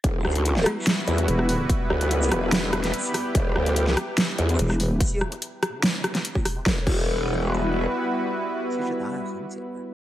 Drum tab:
CC |----------------|----------------|----------------|----------------|
HH |x--xx-x-x-xxx-o-|x--xx-x-x-xxx-o-|x--xx-x-x-xxx-o-|x--xx-x-x-xxx-o-|
SD |--r--or-o----r--|--r---r-o-ro--r-|--r--or-o----r--|--r---r-o-ro--r-|
BD |o---------------|o---------------|o---------------|o------------o--|

CC |--x-------------|----------------|
HH |----------------|----------------|
SD |o---------------|----------------|
BD |o-o-------------|----------------|